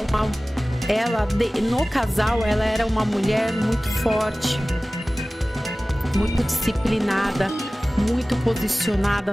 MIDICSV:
0, 0, Header, 1, 4, 480
1, 0, Start_track
1, 0, Tempo, 483871
1, 91, Time_signature, 4, 2, 24, 8
1, 9129, End_track
2, 0, Start_track
2, 0, Title_t, "Tonewheel organ"
2, 0, Program_c, 0, 16
2, 93, Note_on_c, 0, 49, 99
2, 180, Note_off_c, 0, 49, 0
2, 227, Note_on_c, 0, 49, 75
2, 295, Note_off_c, 0, 49, 0
2, 574, Note_on_c, 0, 47, 98
2, 802, Note_off_c, 0, 47, 0
2, 813, Note_on_c, 0, 53, 74
2, 899, Note_off_c, 0, 53, 0
2, 1050, Note_on_c, 0, 53, 99
2, 1138, Note_off_c, 0, 53, 0
2, 1292, Note_on_c, 0, 49, 72
2, 1379, Note_off_c, 0, 49, 0
2, 1669, Note_on_c, 0, 47, 73
2, 1735, Note_off_c, 0, 47, 0
2, 1770, Note_on_c, 0, 53, 75
2, 1858, Note_off_c, 0, 53, 0
2, 2010, Note_on_c, 0, 47, 100
2, 2098, Note_off_c, 0, 47, 0
2, 2146, Note_on_c, 0, 47, 76
2, 2240, Note_off_c, 0, 47, 0
2, 2250, Note_on_c, 0, 56, 80
2, 2480, Note_off_c, 0, 56, 0
2, 2491, Note_on_c, 0, 47, 96
2, 2579, Note_off_c, 0, 47, 0
2, 2732, Note_on_c, 0, 53, 74
2, 2784, Note_off_c, 0, 53, 0
2, 2972, Note_on_c, 0, 47, 100
2, 3059, Note_off_c, 0, 47, 0
2, 3213, Note_on_c, 0, 49, 97
2, 3333, Note_off_c, 0, 49, 0
2, 3451, Note_on_c, 0, 53, 78
2, 3579, Note_off_c, 0, 53, 0
2, 3584, Note_on_c, 0, 47, 74
2, 3685, Note_off_c, 0, 47, 0
2, 3692, Note_on_c, 0, 49, 74
2, 3779, Note_off_c, 0, 49, 0
2, 3828, Note_on_c, 0, 56, 73
2, 3921, Note_off_c, 0, 56, 0
2, 3931, Note_on_c, 0, 51, 99
2, 4019, Note_off_c, 0, 51, 0
2, 4067, Note_on_c, 0, 51, 75
2, 4134, Note_off_c, 0, 51, 0
2, 4411, Note_on_c, 0, 49, 101
2, 4641, Note_off_c, 0, 49, 0
2, 4651, Note_on_c, 0, 53, 74
2, 4739, Note_off_c, 0, 53, 0
2, 4891, Note_on_c, 0, 53, 97
2, 4978, Note_off_c, 0, 53, 0
2, 5133, Note_on_c, 0, 51, 72
2, 5219, Note_off_c, 0, 51, 0
2, 5507, Note_on_c, 0, 49, 76
2, 5575, Note_off_c, 0, 49, 0
2, 5612, Note_on_c, 0, 53, 77
2, 5699, Note_off_c, 0, 53, 0
2, 5851, Note_on_c, 0, 49, 99
2, 5939, Note_off_c, 0, 49, 0
2, 5985, Note_on_c, 0, 49, 75
2, 6080, Note_off_c, 0, 49, 0
2, 6091, Note_on_c, 0, 58, 81
2, 6321, Note_off_c, 0, 58, 0
2, 6330, Note_on_c, 0, 49, 101
2, 6418, Note_off_c, 0, 49, 0
2, 6572, Note_on_c, 0, 53, 75
2, 6624, Note_off_c, 0, 53, 0
2, 6809, Note_on_c, 0, 49, 101
2, 6897, Note_off_c, 0, 49, 0
2, 7290, Note_on_c, 0, 49, 99
2, 7378, Note_off_c, 0, 49, 0
2, 7426, Note_on_c, 0, 63, 102
2, 7525, Note_off_c, 0, 63, 0
2, 7528, Note_on_c, 0, 61, 74
2, 7617, Note_off_c, 0, 61, 0
2, 7768, Note_on_c, 0, 49, 101
2, 7857, Note_off_c, 0, 49, 0
2, 7907, Note_on_c, 0, 49, 76
2, 7974, Note_off_c, 0, 49, 0
2, 8252, Note_on_c, 0, 47, 99
2, 8481, Note_off_c, 0, 47, 0
2, 8494, Note_on_c, 0, 53, 77
2, 8580, Note_off_c, 0, 53, 0
2, 8731, Note_on_c, 0, 53, 100
2, 8819, Note_off_c, 0, 53, 0
2, 8972, Note_on_c, 0, 49, 76
2, 9059, Note_off_c, 0, 49, 0
2, 9129, End_track
3, 0, Start_track
3, 0, Title_t, "Detuned saw bass"
3, 0, Program_c, 1, 39
3, 87, Note_on_c, 1, 37, 97
3, 748, Note_off_c, 1, 37, 0
3, 810, Note_on_c, 1, 32, 96
3, 896, Note_off_c, 1, 32, 0
3, 1906, Note_on_c, 1, 32, 97
3, 1973, Note_off_c, 1, 32, 0
3, 2011, Note_on_c, 1, 37, 96
3, 2670, Note_off_c, 1, 37, 0
3, 2734, Note_on_c, 1, 32, 97
3, 2818, Note_off_c, 1, 32, 0
3, 3924, Note_on_c, 1, 39, 99
3, 4586, Note_off_c, 1, 39, 0
3, 4656, Note_on_c, 1, 34, 100
3, 4739, Note_off_c, 1, 34, 0
3, 5742, Note_on_c, 1, 34, 93
3, 5811, Note_off_c, 1, 34, 0
3, 5845, Note_on_c, 1, 39, 98
3, 6507, Note_off_c, 1, 39, 0
3, 6568, Note_on_c, 1, 34, 97
3, 6655, Note_off_c, 1, 34, 0
3, 7767, Note_on_c, 1, 37, 100
3, 8428, Note_off_c, 1, 37, 0
3, 8490, Note_on_c, 1, 32, 98
3, 8576, Note_off_c, 1, 32, 0
3, 9129, End_track
4, 0, Start_track
4, 0, Title_t, "Drums"
4, 85, Note_on_c, 9, 51, 89
4, 88, Note_on_c, 9, 36, 109
4, 91, Note_on_c, 9, 42, 42
4, 184, Note_off_c, 9, 51, 0
4, 187, Note_off_c, 9, 36, 0
4, 190, Note_off_c, 9, 42, 0
4, 218, Note_on_c, 9, 38, 56
4, 318, Note_off_c, 9, 38, 0
4, 330, Note_on_c, 9, 51, 64
4, 333, Note_on_c, 9, 42, 74
4, 429, Note_off_c, 9, 51, 0
4, 432, Note_off_c, 9, 42, 0
4, 468, Note_on_c, 9, 42, 32
4, 566, Note_on_c, 9, 38, 116
4, 567, Note_off_c, 9, 42, 0
4, 573, Note_on_c, 9, 42, 42
4, 575, Note_on_c, 9, 51, 81
4, 665, Note_off_c, 9, 38, 0
4, 672, Note_off_c, 9, 42, 0
4, 674, Note_off_c, 9, 51, 0
4, 707, Note_on_c, 9, 38, 40
4, 806, Note_off_c, 9, 38, 0
4, 811, Note_on_c, 9, 42, 75
4, 812, Note_on_c, 9, 38, 54
4, 818, Note_on_c, 9, 51, 68
4, 910, Note_off_c, 9, 42, 0
4, 911, Note_off_c, 9, 38, 0
4, 917, Note_off_c, 9, 51, 0
4, 948, Note_on_c, 9, 42, 32
4, 951, Note_on_c, 9, 38, 51
4, 1047, Note_off_c, 9, 42, 0
4, 1051, Note_off_c, 9, 38, 0
4, 1052, Note_on_c, 9, 42, 42
4, 1054, Note_on_c, 9, 51, 81
4, 1151, Note_off_c, 9, 42, 0
4, 1153, Note_off_c, 9, 51, 0
4, 1180, Note_on_c, 9, 36, 94
4, 1279, Note_off_c, 9, 36, 0
4, 1287, Note_on_c, 9, 36, 93
4, 1291, Note_on_c, 9, 42, 76
4, 1294, Note_on_c, 9, 51, 65
4, 1386, Note_off_c, 9, 36, 0
4, 1390, Note_off_c, 9, 42, 0
4, 1393, Note_off_c, 9, 51, 0
4, 1429, Note_on_c, 9, 42, 31
4, 1431, Note_on_c, 9, 38, 41
4, 1528, Note_off_c, 9, 42, 0
4, 1529, Note_off_c, 9, 38, 0
4, 1529, Note_on_c, 9, 38, 116
4, 1532, Note_on_c, 9, 42, 42
4, 1532, Note_on_c, 9, 46, 81
4, 1628, Note_off_c, 9, 38, 0
4, 1631, Note_off_c, 9, 46, 0
4, 1632, Note_off_c, 9, 42, 0
4, 1668, Note_on_c, 9, 42, 30
4, 1671, Note_on_c, 9, 38, 50
4, 1768, Note_off_c, 9, 42, 0
4, 1770, Note_off_c, 9, 38, 0
4, 1771, Note_on_c, 9, 36, 91
4, 1771, Note_on_c, 9, 42, 74
4, 1772, Note_on_c, 9, 51, 68
4, 1870, Note_off_c, 9, 36, 0
4, 1870, Note_off_c, 9, 42, 0
4, 1872, Note_off_c, 9, 51, 0
4, 1908, Note_on_c, 9, 42, 32
4, 2007, Note_off_c, 9, 42, 0
4, 2011, Note_on_c, 9, 36, 113
4, 2013, Note_on_c, 9, 42, 40
4, 2014, Note_on_c, 9, 51, 77
4, 2110, Note_off_c, 9, 36, 0
4, 2112, Note_off_c, 9, 42, 0
4, 2113, Note_off_c, 9, 51, 0
4, 2159, Note_on_c, 9, 38, 60
4, 2251, Note_on_c, 9, 36, 94
4, 2253, Note_on_c, 9, 42, 74
4, 2254, Note_on_c, 9, 51, 66
4, 2258, Note_off_c, 9, 38, 0
4, 2350, Note_off_c, 9, 36, 0
4, 2353, Note_off_c, 9, 42, 0
4, 2354, Note_off_c, 9, 51, 0
4, 2388, Note_on_c, 9, 42, 31
4, 2487, Note_off_c, 9, 42, 0
4, 2489, Note_on_c, 9, 38, 112
4, 2491, Note_on_c, 9, 51, 95
4, 2495, Note_on_c, 9, 42, 40
4, 2588, Note_off_c, 9, 38, 0
4, 2591, Note_off_c, 9, 51, 0
4, 2594, Note_off_c, 9, 42, 0
4, 2628, Note_on_c, 9, 38, 60
4, 2727, Note_off_c, 9, 38, 0
4, 2730, Note_on_c, 9, 51, 70
4, 2734, Note_on_c, 9, 42, 71
4, 2829, Note_off_c, 9, 51, 0
4, 2834, Note_off_c, 9, 42, 0
4, 2867, Note_on_c, 9, 36, 94
4, 2868, Note_on_c, 9, 42, 31
4, 2967, Note_off_c, 9, 36, 0
4, 2967, Note_off_c, 9, 42, 0
4, 2971, Note_on_c, 9, 38, 108
4, 2972, Note_on_c, 9, 51, 85
4, 2973, Note_on_c, 9, 42, 42
4, 3071, Note_off_c, 9, 38, 0
4, 3071, Note_off_c, 9, 51, 0
4, 3072, Note_off_c, 9, 42, 0
4, 3097, Note_on_c, 9, 51, 78
4, 3104, Note_on_c, 9, 38, 106
4, 3196, Note_off_c, 9, 51, 0
4, 3204, Note_off_c, 9, 38, 0
4, 3207, Note_on_c, 9, 51, 81
4, 3212, Note_on_c, 9, 38, 101
4, 3212, Note_on_c, 9, 42, 72
4, 3306, Note_off_c, 9, 51, 0
4, 3311, Note_off_c, 9, 38, 0
4, 3312, Note_off_c, 9, 42, 0
4, 3339, Note_on_c, 9, 51, 73
4, 3346, Note_on_c, 9, 38, 105
4, 3346, Note_on_c, 9, 42, 30
4, 3438, Note_off_c, 9, 51, 0
4, 3445, Note_off_c, 9, 38, 0
4, 3446, Note_off_c, 9, 42, 0
4, 3450, Note_on_c, 9, 42, 41
4, 3457, Note_on_c, 9, 51, 84
4, 3549, Note_off_c, 9, 42, 0
4, 3556, Note_off_c, 9, 51, 0
4, 3587, Note_on_c, 9, 42, 29
4, 3589, Note_on_c, 9, 38, 57
4, 3686, Note_off_c, 9, 42, 0
4, 3688, Note_off_c, 9, 38, 0
4, 3692, Note_on_c, 9, 36, 92
4, 3693, Note_on_c, 9, 42, 74
4, 3694, Note_on_c, 9, 51, 72
4, 3791, Note_off_c, 9, 36, 0
4, 3792, Note_off_c, 9, 42, 0
4, 3793, Note_off_c, 9, 51, 0
4, 3828, Note_on_c, 9, 36, 95
4, 3830, Note_on_c, 9, 42, 32
4, 3925, Note_off_c, 9, 36, 0
4, 3925, Note_on_c, 9, 36, 97
4, 3929, Note_off_c, 9, 42, 0
4, 3932, Note_on_c, 9, 51, 78
4, 3935, Note_on_c, 9, 42, 39
4, 4024, Note_off_c, 9, 36, 0
4, 4031, Note_off_c, 9, 51, 0
4, 4034, Note_off_c, 9, 42, 0
4, 4070, Note_on_c, 9, 38, 51
4, 4169, Note_off_c, 9, 38, 0
4, 4173, Note_on_c, 9, 42, 70
4, 4173, Note_on_c, 9, 51, 64
4, 4272, Note_off_c, 9, 42, 0
4, 4272, Note_off_c, 9, 51, 0
4, 4309, Note_on_c, 9, 42, 29
4, 4408, Note_off_c, 9, 42, 0
4, 4408, Note_on_c, 9, 38, 109
4, 4415, Note_on_c, 9, 42, 41
4, 4416, Note_on_c, 9, 51, 89
4, 4507, Note_off_c, 9, 38, 0
4, 4514, Note_off_c, 9, 42, 0
4, 4515, Note_off_c, 9, 51, 0
4, 4551, Note_on_c, 9, 38, 44
4, 4646, Note_on_c, 9, 51, 82
4, 4650, Note_off_c, 9, 38, 0
4, 4651, Note_on_c, 9, 42, 69
4, 4657, Note_on_c, 9, 36, 99
4, 4745, Note_off_c, 9, 51, 0
4, 4750, Note_off_c, 9, 42, 0
4, 4756, Note_off_c, 9, 36, 0
4, 4786, Note_on_c, 9, 42, 29
4, 4787, Note_on_c, 9, 38, 50
4, 4885, Note_off_c, 9, 42, 0
4, 4886, Note_off_c, 9, 38, 0
4, 4890, Note_on_c, 9, 42, 40
4, 4890, Note_on_c, 9, 51, 59
4, 4989, Note_off_c, 9, 42, 0
4, 4990, Note_off_c, 9, 51, 0
4, 5032, Note_on_c, 9, 36, 92
4, 5032, Note_on_c, 9, 51, 74
4, 5131, Note_off_c, 9, 36, 0
4, 5131, Note_on_c, 9, 42, 74
4, 5132, Note_off_c, 9, 51, 0
4, 5133, Note_on_c, 9, 38, 50
4, 5230, Note_off_c, 9, 42, 0
4, 5233, Note_off_c, 9, 38, 0
4, 5264, Note_on_c, 9, 42, 30
4, 5267, Note_on_c, 9, 51, 65
4, 5363, Note_off_c, 9, 42, 0
4, 5365, Note_on_c, 9, 36, 104
4, 5366, Note_off_c, 9, 51, 0
4, 5367, Note_on_c, 9, 51, 84
4, 5368, Note_on_c, 9, 42, 40
4, 5464, Note_off_c, 9, 36, 0
4, 5467, Note_off_c, 9, 42, 0
4, 5467, Note_off_c, 9, 51, 0
4, 5502, Note_on_c, 9, 42, 28
4, 5510, Note_on_c, 9, 38, 53
4, 5601, Note_off_c, 9, 42, 0
4, 5603, Note_on_c, 9, 51, 65
4, 5606, Note_on_c, 9, 42, 73
4, 5610, Note_off_c, 9, 38, 0
4, 5702, Note_off_c, 9, 51, 0
4, 5705, Note_off_c, 9, 42, 0
4, 5744, Note_on_c, 9, 42, 29
4, 5843, Note_off_c, 9, 42, 0
4, 5846, Note_on_c, 9, 36, 109
4, 5849, Note_on_c, 9, 42, 40
4, 5856, Note_on_c, 9, 51, 78
4, 5945, Note_off_c, 9, 36, 0
4, 5948, Note_off_c, 9, 42, 0
4, 5955, Note_off_c, 9, 51, 0
4, 5994, Note_on_c, 9, 38, 55
4, 6087, Note_on_c, 9, 42, 69
4, 6089, Note_on_c, 9, 51, 64
4, 6091, Note_on_c, 9, 36, 86
4, 6093, Note_off_c, 9, 38, 0
4, 6187, Note_off_c, 9, 42, 0
4, 6188, Note_off_c, 9, 51, 0
4, 6191, Note_off_c, 9, 36, 0
4, 6223, Note_on_c, 9, 42, 31
4, 6323, Note_off_c, 9, 42, 0
4, 6330, Note_on_c, 9, 38, 108
4, 6330, Note_on_c, 9, 42, 40
4, 6333, Note_on_c, 9, 51, 85
4, 6429, Note_off_c, 9, 38, 0
4, 6429, Note_off_c, 9, 42, 0
4, 6432, Note_off_c, 9, 51, 0
4, 6469, Note_on_c, 9, 38, 53
4, 6568, Note_off_c, 9, 38, 0
4, 6568, Note_on_c, 9, 51, 64
4, 6570, Note_on_c, 9, 42, 71
4, 6668, Note_off_c, 9, 51, 0
4, 6669, Note_off_c, 9, 42, 0
4, 6698, Note_on_c, 9, 36, 98
4, 6705, Note_on_c, 9, 42, 30
4, 6797, Note_off_c, 9, 36, 0
4, 6804, Note_off_c, 9, 42, 0
4, 6809, Note_on_c, 9, 42, 40
4, 6814, Note_on_c, 9, 38, 108
4, 6815, Note_on_c, 9, 51, 80
4, 6909, Note_off_c, 9, 42, 0
4, 6913, Note_off_c, 9, 38, 0
4, 6914, Note_off_c, 9, 51, 0
4, 6947, Note_on_c, 9, 51, 76
4, 6949, Note_on_c, 9, 38, 96
4, 7040, Note_off_c, 9, 38, 0
4, 7040, Note_on_c, 9, 38, 89
4, 7046, Note_off_c, 9, 51, 0
4, 7049, Note_on_c, 9, 42, 73
4, 7052, Note_on_c, 9, 51, 69
4, 7114, Note_off_c, 9, 38, 0
4, 7114, Note_on_c, 9, 38, 82
4, 7117, Note_off_c, 9, 51, 0
4, 7117, Note_on_c, 9, 51, 62
4, 7148, Note_off_c, 9, 42, 0
4, 7186, Note_on_c, 9, 42, 30
4, 7188, Note_off_c, 9, 38, 0
4, 7188, Note_on_c, 9, 38, 85
4, 7189, Note_off_c, 9, 51, 0
4, 7189, Note_on_c, 9, 51, 73
4, 7238, Note_off_c, 9, 38, 0
4, 7238, Note_on_c, 9, 38, 92
4, 7243, Note_off_c, 9, 51, 0
4, 7243, Note_on_c, 9, 51, 64
4, 7285, Note_off_c, 9, 42, 0
4, 7291, Note_on_c, 9, 42, 40
4, 7293, Note_off_c, 9, 51, 0
4, 7293, Note_on_c, 9, 51, 86
4, 7294, Note_off_c, 9, 38, 0
4, 7294, Note_on_c, 9, 38, 116
4, 7390, Note_off_c, 9, 42, 0
4, 7393, Note_off_c, 9, 38, 0
4, 7393, Note_off_c, 9, 51, 0
4, 7428, Note_on_c, 9, 42, 27
4, 7434, Note_on_c, 9, 38, 35
4, 7527, Note_off_c, 9, 42, 0
4, 7532, Note_on_c, 9, 42, 68
4, 7533, Note_off_c, 9, 38, 0
4, 7534, Note_on_c, 9, 38, 47
4, 7534, Note_on_c, 9, 51, 57
4, 7631, Note_off_c, 9, 42, 0
4, 7633, Note_off_c, 9, 38, 0
4, 7633, Note_off_c, 9, 51, 0
4, 7667, Note_on_c, 9, 38, 41
4, 7667, Note_on_c, 9, 42, 29
4, 7766, Note_off_c, 9, 38, 0
4, 7766, Note_off_c, 9, 42, 0
4, 7767, Note_on_c, 9, 36, 115
4, 7772, Note_on_c, 9, 42, 40
4, 7774, Note_on_c, 9, 51, 92
4, 7866, Note_off_c, 9, 36, 0
4, 7871, Note_off_c, 9, 42, 0
4, 7873, Note_off_c, 9, 51, 0
4, 7911, Note_on_c, 9, 38, 60
4, 8010, Note_off_c, 9, 38, 0
4, 8011, Note_on_c, 9, 42, 71
4, 8012, Note_on_c, 9, 51, 67
4, 8110, Note_off_c, 9, 42, 0
4, 8111, Note_off_c, 9, 51, 0
4, 8147, Note_on_c, 9, 42, 31
4, 8247, Note_off_c, 9, 42, 0
4, 8252, Note_on_c, 9, 42, 41
4, 8252, Note_on_c, 9, 51, 86
4, 8257, Note_on_c, 9, 38, 117
4, 8351, Note_off_c, 9, 42, 0
4, 8352, Note_off_c, 9, 51, 0
4, 8356, Note_off_c, 9, 38, 0
4, 8387, Note_on_c, 9, 38, 42
4, 8483, Note_off_c, 9, 38, 0
4, 8483, Note_on_c, 9, 38, 55
4, 8493, Note_on_c, 9, 42, 75
4, 8495, Note_on_c, 9, 51, 62
4, 8582, Note_off_c, 9, 38, 0
4, 8592, Note_off_c, 9, 42, 0
4, 8595, Note_off_c, 9, 51, 0
4, 8627, Note_on_c, 9, 38, 47
4, 8627, Note_on_c, 9, 42, 31
4, 8726, Note_off_c, 9, 38, 0
4, 8726, Note_off_c, 9, 42, 0
4, 8730, Note_on_c, 9, 42, 41
4, 8731, Note_on_c, 9, 51, 93
4, 8829, Note_off_c, 9, 42, 0
4, 8831, Note_off_c, 9, 51, 0
4, 8868, Note_on_c, 9, 36, 97
4, 8967, Note_off_c, 9, 36, 0
4, 8968, Note_on_c, 9, 36, 100
4, 8969, Note_on_c, 9, 42, 75
4, 8970, Note_on_c, 9, 51, 64
4, 9067, Note_off_c, 9, 36, 0
4, 9069, Note_off_c, 9, 42, 0
4, 9069, Note_off_c, 9, 51, 0
4, 9129, End_track
0, 0, End_of_file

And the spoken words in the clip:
uma, ela no casal ela era uma mulher muito forte, muito disciplinada, muito posicionada